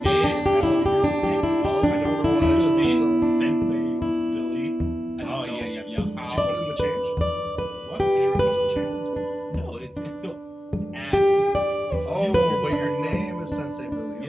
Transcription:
0.00 1.57 B3 soft
0.04 0.76 E2 medium
0.04 0.25 G4 loud
0.24 1.03 D4 medium
0.46 0.63 G4 medium
0.63 0.84 E4 medium
0.86 1.05 G4 medium
1.04 1.82 D4 medium
1.23 1.95 G#3 medium
1.23 1.43 G4 medium
1.43 1.63 E4 medium
1.65 1.84 G4 medium
1.83 2.82 D4 medium
2.05 2.24 G4 medium
2.24 2.41 E4 medium
2.42 3.15 E2 medium
2.42 4.01 E4 loud
2.84 5.22 B3 soft
3.22 4.83 D4 soft
3.62 4.33 G#3 medium
4.02 5.61 E4 soft
4.80 5.51 E2 medium
5.22 8.75 D4 soft
5.61 6.37 B4 soft
5.98 6.70 G#3 medium
6.38 6.78 D5 medium
6.80 7.18 B4 medium
7.17 7.89 E2 medium
7.17 7.58 D5 medium
7.58 8.37 B4 medium
8.00 8.38 G4 medium
8.35 9.07 G#3 medium
8.39 11.54 B4 loud
8.76 9.15 D4 soft
9.16 9.51 D4 soft
9.54 10.26 E2 medium
9.97 12.71 D4 soft
10.73 11.45 G#3 medium
11.13 11.53 G4 medium
11.55 11.94 D5 medium
11.92 12.63 E2 medium
11.92 12.33 B4 medium
12.34 14.25 B4 loud
12.72 13.51 D4 soft
13.13 13.83 G#3 medium
13.52 13.91 D4 soft
13.92 14.25 D4 soft

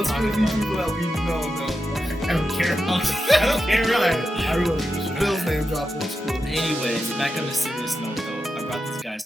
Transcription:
0.00 1.64 B3 medium
0.00 2.19 C#5 medium
0.00 2.19 B5 medium
0.05 0.80 C#2 loud
0.05 1.66 E3 medium
0.05 0.21 C#4 loud
0.05 1.65 D#4 medium
0.05 1.67 G#4 medium
0.05 0.61 B4 loud
0.05 2.20 C#6 loud
0.05 kick loud
0.05 cabasa soft
0.21 cabasa soft
0.33 kick medium
0.33 cabasa medium
0.33 low woodblock medium
0.47 snare medium
0.47 cabasa soft
0.61 0.75 D#4 loud
0.61 1.17 B4 loud
0.61 cabasa soft
0.74 high bongo loud
0.87 0.96 G#1 loud
0.87 cabasa medium
1.02 cabasa soft
1.14 1.39 B3 medium
1.14 1.66 G#4 medium
1.14 kick loud
1.14 cabasa soft
1.28 high bongo medium
1.28 cabasa soft
1.42 cabasa medium
1.56 cabasa soft
1.67 1.97 G#1 loud
1.67 2.19 B3 medium
1.67 1.83 C#4 loud
1.67 2.19 D#4 medium
1.67 2.20 E4 medium
1.67 2.20 G#4 medium
1.67 snare medium
1.67 cabasa soft
1.67 low woodblock medium
1.84 cabasa soft
1.95 2.13 E2 medium
1.95 2.04 F#4 medium
1.95 kick loud
1.95 cabasa medium
1.95 low woodblock medium
2.10 cabasa soft
2.20 2.96 F#2 loud
2.20 3.80 A3 medium
2.20 6.51 A3 medium
2.20 3.81 C#4 medium
2.20 3.82 E4 medium
2.20 2.37 F#4 loud
2.20 6.51 F#5 medium
2.20 4.37 G#5 medium
2.20 6.51 E6 medium
2.20 kick loud
2.20 cabasa soft
2.24 2.74 G#4 loud
2.24 3.83 G#4 medium
2.37 cabasa soft
2.49 cabasa medium
2.49 low woodblock medium
2.64 snare medium
2.64 cabasa soft
2.76 3.01 C#4 medium
2.76 3.32 G#4 loud
2.76 cabasa soft
2.90 high bongo medium
3.03 3.12 C#2 loud
3.03 high bongo medium
3.03 cabasa medium
3.18 cabasa soft
3.30 3.45 E4 loud
3.30 3.59 B4 loud
3.30 kick loud
3.30 cabasa soft
3.45 cabasa soft
3.58 4.13 A4 loud
3.58 kick loud
3.58 cabasa medium
3.72 cabasa soft
3.83 4.35 A3 medium
3.83 4.35 C#4 medium
3.83 4.36 E4 medium
3.83 3.99 F#4 loud
3.83 4.36 G#4 medium
3.83 snare medium
3.83 cabasa soft
4.12 4.20 B2 medium
4.12 4.39 G#4 loud
4.12 cabasa medium
4.12 low woodblock medium
4.26 cabasa soft
4.36 5.12 F#2 loud
4.36 5.97 A3 medium
4.36 5.98 C#4 medium
4.36 4.63 C#4 medium
4.36 5.98 E4 medium
4.36 kick loud
4.36 cabasa soft
4.40 5.98 G#4 medium
4.40 5.99 G#4 medium
4.53 cabasa soft
4.65 kick medium
4.65 cabasa medium
4.65 low woodblock medium
4.79 snare medium
4.79 high bongo medium
4.79 cabasa soft
4.93 5.08 E4 loud
4.93 cabasa soft
5.06 high bongo medium
5.06 cabasa soft
5.20 5.29 C#2 loud
5.20 cabasa medium
5.34 cabasa soft
5.47 5.62 F#4 loud
5.47 kick loud
5.47 cabasa soft
5.61 high bongo medium
5.61 cabasa soft
5.75 cabasa medium
5.89 cabasa soft
6.00 6.51 A3 medium
6.00 6.25 C#4 medium
6.00 6.52 C#4 medium
6.00 6.52 E4 medium
6.00 6.53 G#4 medium
6.00 snare medium
6.00 cabasa soft
6.00 low woodblock medium
6.16 cabasa soft
6.28 6.37 F#4 medium
6.28 kick loud
6.28 cabasa medium
6.28 low woodblock medium
6.42 6.50 C#2 medium
6.42 cabasa soft
6.52 8.13 C#3 medium
6.52 9.02 E3 medium
6.52 8.13 B3 medium
6.52 9.02 B3 medium
6.52 9.02 C#4 medium
6.52 8.14 D#4 medium
6.52 9.02 G#4 medium
6.52 8.70 D#5 medium
6.52 downlifter medium
6.52 cabasa soft
6.56 8.15 E4 medium
6.56 7.10 G#4 medium
6.56 8.15 G#4 medium
6.70 cabasa soft
6.83 cabasa medium
6.96 snare medium
6.96 cabasa soft
7.10 7.65 G#4 medium
7.10 cabasa soft
7.23 high bongo medium
7.36 high bongo medium
7.36 cabasa medium
7.51 cabasa soft
7.64 8.18 B4 medium
7.64 cabasa soft
7.78 cabasa soft
7.91 cabasa medium
8.04 cabasa soft
8.16 8.67 C#3 medium
8.16 8.68 B3 medium
8.16 8.68 D#4 medium
8.16 8.69 E4 medium
8.16 8.69 G#4 medium
8.16 8.45 C#5 medium
8.16 snare medium
8.16 cabasa soft
8.45 8.70 D#5 medium
8.45 cabasa medium
8.59 cabasa soft
8.68 9.02 C#3 medium
8.68 9.02 B3 medium
8.68 9.02 D#4 medium
8.68 cabasa soft
8.72 9.02 E4 medium
8.72 9.02 G#4 medium
8.72 9.02 B4 medium
8.86 cabasa soft

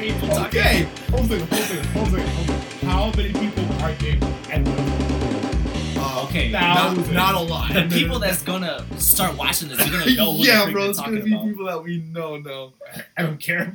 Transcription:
0.09 0.19 A#1 medium
0.09 snare soft
0.09 ride medium
0.21 0.29 D#2 medium
0.21 snare medium
0.31 0.41 D#2 medium
0.31 ride medium
0.52 0.83 D#2 medium
0.52 ride medium
0.64 kick loud
0.73 snare loud
0.73 ride medium
0.96 ride medium
1.09 1.25 A#1 medium
1.09 kick loud
1.17 kick loud
1.17 ride medium
1.30 snare soft
1.39 ride medium
1.52 snare loud
1.61 ride medium
1.83 1.93 A#1 medium
1.83 ride medium
1.95 2.03 D#2 medium
1.95 snare medium
2.05 2.15 C#2 loud
2.05 kick loud
2.05 ride medium
2.17 snare medium
2.26 2.57 C#2 medium
2.26 snare soft
2.26 open hi-hat medium
2.48 snare loud
2.48 ride loud
2.62 ride soft
2.71 ride medium
2.82 2.99 C#3 medium
2.92 kick loud
2.92 ride medium
3.13 kick loud
3.13 ride medium
3.35 snare loud
3.35 ride medium
3.57 3.67 G#2 medium
3.57 snare soft
3.57 ride medium
3.69 3.77 C#2 medium
3.69 snare soft
3.78 3.88 C#2 loud
3.78 ride medium
4.00 4.30 C#2 medium
4.00 ride medium
4.12 kick medium
4.22 snare loud
4.22 ride medium
4.44 ride medium
4.56 4.73 C#3 medium
4.56 kick loud
4.66 snare loud
4.66 ride medium
4.78 4.85 C#3 medium
4.78 snare medium
4.78 ride medium
4.87 5.23 C#2 loud
4.87 snare loud
4.87 ride medium
4.99 snare loud
4.99 ride medium
5.09 snare loud
5.09 ride medium
5.21 5.31 C#3 medium
5.21 snare loud
5.21 ride medium
5.31 5.41 G#2 medium
5.31 snare loud
5.31 ride medium
5.43 snare loud
5.43 ride medium
5.52 5.63 D#2 loud
5.52 kick loud
5.52 ride medium
5.65 snare medium
5.74 6.05 D#2 medium
5.74 snare soft
5.74 open hi-hat medium
5.96 snare loud
5.96 ride medium
6.08 ride soft
6.18 ride medium
6.30 6.47 A#1 medium
6.39 kick loud
6.39 ride medium
6.61 snare loud
6.61 ride medium
6.74 snare loud
6.74 ride medium
6.83 snare loud
6.83 ride medium
6.95 snare loud
6.95 ride medium
7.05 7.15 A#1 medium
7.05 snare soft
7.05 ride medium
7.17 7.25 D#2 medium
7.17 snare medium
7.26 7.36 D#2 loud
7.26 ride medium
7.48 7.78 D#2 medium
7.48 ride medium
7.60 kick medium
7.70 snare loud
7.70 ride medium
7.92 ride medium
8.04 8.21 A#1 medium
8.04 kick loud
8.14 kick loud
8.14 ride medium
8.26 snare soft
8.34 ride medium
8.47 snare loud
8.57 ride medium
8.78 8.88 A#1 medium
8.78 ride medium
8.91 8.98 D#2 medium
8.91 snare medium
9.00 9.10 C#2 loud
9.00 kick loud
9.00 ride medium
9.13 snare medium
9.22 9.52 C#2 medium
9.22 snare soft
9.22 open hi-hat medium
9.44 snare loud
9.44 ride medium
9.57 ride soft
9.65 ride medium
9.78 9.95 C#3 medium
9.87 kick loud
9.87 ride medium
10.09 kick medium
10.09 ride medium
10.30 snare loud
10.30 ride medium
10.52 10.62 G#2 medium
10.52 snare soft
10.52 ride medium
10.65 10.72 C#2 medium
10.65 snare soft
10.74 10.84 C#2 loud
10.74 ride medium
10.96 11.26 C#2 medium
10.96 ride medium
11.09 kick medium
11.18 snare loud
11.18 ride medium
11.40 snare medium
11.40 ride medium
11.52 11.69 C#3 medium
11.52 ride soft
11.62 ride medium
11.84 ride medium
11.96 snare loud
12.06 ride medium
12.26 12.44 F2 medium
12.26 ride medium
12.39 snare medium

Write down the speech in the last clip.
here talking. Okay, hold on, hold on, hold on, hold on. How many people are named Edwin? Uh, Okay. Not, not a lot. The people that's gonna start watching this, you're gonna know yeah, bro, it's gonna be about. people that we know know. I don't care.